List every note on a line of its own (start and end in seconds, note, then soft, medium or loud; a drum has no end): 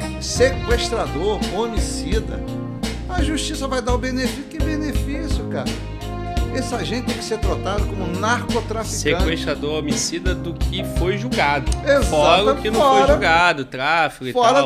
0.00 0.29 C2 medium
0.00 0.68 F3 medium
0.00 0.67 G3 medium
0.00 0.67 A#3 medium
0.00 0.68 D#4 medium
0.00 0.18 D#4 medium
0.00 0.70 F4 medium
0.00 0.67 G4 medium
0.00 0.73 G4 medium
0.00 0.71 A#4 medium
0.00 0.37 D#5 medium
0.00 0.72 D#5 medium
0.00 high tom medium
0.00 tambourine medium
0.35 0.64 G#1 medium
0.35 1.03 F4 loud
0.35 mid tom medium
0.53 floor tom medium
0.70 1.00 A#1 medium
0.70 1.73 A#2 soft
0.70 3.16 D3 medium
0.70 3.16 F3 medium
0.70 3.16 A#3 medium
0.70 6.32 C4 medium
0.70 1.67 D4 medium
0.70 1.67 F4 medium
0.70 3.16 F4 medium
0.70 1.68 A#4 medium
0.70 1.68 C5 medium
0.70 kick medium
0.70 closed hi-hat medium
1.06 1.50 A#1 medium
1.06 1.42 G4 medium
1.06 closed hi-hat medium
1.41 1.77 F4 medium
1.41 snare loud
1.41 closed hi-hat medium
1.41 tambourine medium
1.76 2.06 A#1 medium
1.76 3.18 C4 medium
1.76 2.25 D4 medium
1.76 2.25 F4 soft
1.76 2.25 A#4 soft
1.76 2.26 C5 medium
1.76 kick medium
1.76 snare soft
1.76 closed hi-hat medium
2.12 2.41 A#1 medium
2.12 kick medium
2.12 closed hi-hat medium
2.29 3.18 D4 medium
2.29 3.18 F4 medium
2.29 3.19 A#4 soft
2.29 3.18 C5 medium
2.47 2.76 A#2 medium
2.47 closed hi-hat medium
2.83 3.18 A#1 medium
2.83 snare medium
2.83 closed hi-hat medium
2.83 tambourine medium
3.17 3.76 G#1 medium
3.17 4.20 G#2 medium
3.17 11.98 D#3 medium
3.17 6.33 G#3 medium
3.17 4.47 C4 medium
3.17 4.47 D#4 medium
3.17 4.47 G#4 medium
3.17 4.48 C5 medium
3.17 kick medium
3.17 closed hi-hat medium
3.54 closed hi-hat loud
3.88 4.33 G#1 medium
3.88 kick medium
3.88 closed hi-hat medium
4.24 snare medium
4.24 closed hi-hat medium
4.24 tambourine medium
4.59 4.89 G#1 medium
4.59 5.08 C4 medium
4.59 5.08 D#4 medium
4.59 5.08 G#4 medium
4.59 5.09 C5 medium
4.59 kick medium
4.59 closed hi-hat medium
4.95 5.32 G#1 medium
4.95 kick medium
4.95 closed hi-hat medium
5.12 6.25 C4 medium
5.12 6.26 D#4 medium
5.12 6.26 G#4 medium
5.12 6.26 C5 medium
5.30 5.60 G#2 medium
5.30 kick medium
5.30 closed hi-hat soft
5.66 5.95 G#1 medium
5.66 5.99 D#4 medium
5.66 snare medium
5.66 closed hi-hat medium
5.66 tambourine medium
6.01 6.30 G#1 medium
6.01 6.72 F4 medium
6.01 closed hi-hat medium
6.36 6.66 G1 medium
6.36 7.39 G2 medium
6.36 11.98 G3 medium
6.36 7.33 A#3 medium
6.36 9.17 A#3 medium
6.36 7.33 D#4 medium
6.36 7.33 G4 medium
6.36 7.34 A#4 medium
6.36 kick medium
6.36 closed hi-hat medium
6.72 7.16 G1 medium
6.72 7.08 G4 medium
6.72 closed hi-hat medium
7.07 7.78 F4 medium
7.07 snare loud
7.07 closed hi-hat medium
7.07 tambourine medium
7.42 7.72 G1 medium
7.42 7.91 A#3 medium
7.42 7.91 D#4 medium
7.42 7.91 G4 medium
7.42 7.92 A#4 medium
7.42 kick medium
7.42 snare soft
7.42 closed hi-hat medium
7.78 8.07 G1 medium
7.78 8.85 D#4 medium
7.78 kick medium
7.78 closed hi-hat medium
7.96 9.08 A#3 medium
7.96 9.08 D#4 medium
7.96 9.09 G4 medium
7.96 9.09 A#4 medium
8.13 8.42 G2 medium
8.13 closed hi-hat medium
8.48 8.78 G1 medium
8.48 snare medium
8.48 closed hi-hat medium
8.48 tambourine medium
8.84 9.13 G1 medium
8.84 closed hi-hat medium
9.19 9.49 C2 loud
9.19 10.22 C3 medium
9.19 10.16 C4 medium
9.19 13.41 C4 medium
9.19 10.16 D#4 medium
9.19 10.16 G4 medium
9.19 10.17 C5 medium
9.19 kick medium
9.19 closed hi-hat medium
9.54 9.98 C2 medium
9.54 closed hi-hat soft
9.90 snare loud
9.90 closed hi-hat medium
9.90 tambourine medium
10.25 10.54 C2 medium
10.25 10.73 C4 medium
10.25 10.74 D#4 medium
10.25 10.74 G4 medium
10.25 10.74 C5 medium
10.25 kick medium
10.25 closed hi-hat medium
10.61 10.90 C2 medium
10.61 kick medium
10.61 closed hi-hat medium
10.77 11.90 C4 medium
10.77 11.91 D#4 medium
10.77 11.91 G4 medium
10.77 11.91 D#5 medium
10.96 11.25 C3 medium
10.96 kick medium
10.96 closed hi-hat medium
11.31 11.60 C2 medium
11.31 11.65 D#4 medium
11.31 snare medium
11.31 closed hi-hat medium
11.31 tambourine medium
11.66 11.96 C2 medium
11.66 12.38 F4 medium
11.66 kick medium
11.66 closed hi-hat medium
12.01 12.31 A#1 medium
12.01 13.04 A#2 medium
12.01 13.41 D3 medium
12.01 13.41 F3 medium
12.01 13.41 A#3 medium
12.01 12.98 C4 medium
12.01 12.98 D4 medium
12.01 13.41 F4 medium
12.01 12.98 F4 medium
12.01 12.99 A#4 medium
12.01 kick medium
12.01 closed hi-hat medium
12.37 12.81 A#1 medium
12.37 12.74 G4 medium
12.37 closed hi-hat medium
12.73 13.09 F4 medium
12.73 snare loud
12.73 closed hi-hat medium
12.73 tambourine medium
13.07 13.37 A#1 medium
13.07 13.41 C4 medium
13.07 13.41 D4 medium
13.07 13.41 F4 medium
13.07 13.41 A#4 medium
13.07 kick medium
13.07 closed hi-hat medium